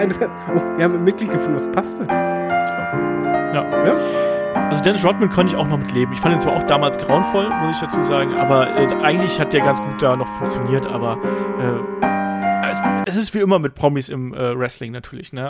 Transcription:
upright piano
Already playing: F2 A4 F5
0.48 A3 C4 F4
1.28 A3 C4 F4
2.09 F2 D5 G5
2.50 F5
2.92 D3 G#3 F4
3.24 F5
3.34 D#5
3.72 G#3 D4 F4 D5
4.14 D5
4.55 G2 D#5 G5
5.39 G2
6.23 G3 B3 F4 G5
6.45 F5
6.67 D5
7.09 D#2 G5 A#5
7.51 G5
7.92 G3 D#4 F4
8.35 F5
8.77 G3 D#4 F4 D#5
9.19 D#5
9.59 G#2 C5 G#5
10.41 G3 G#3 C4
11.23 G3 G#3 C4
12.02 G2 D#5 G5
12.42 F5
12.83 G2 B4 G5

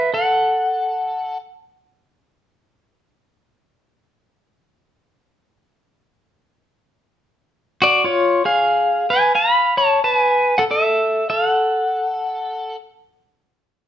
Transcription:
pedal steel guitar
Already playing: E5
0.14 A4 F#5
7.82 F#4 D5
8.04 F4 C#5
8.45 G#4 F5
9.10 B4 G#5
9.35 F5 B5
9.77 C#5 A5
10.04 B4 A5
10.16 G#5
10.58 A4 F#5
10.71 A4 E5
11.30 A4 F5
11.47 F#5

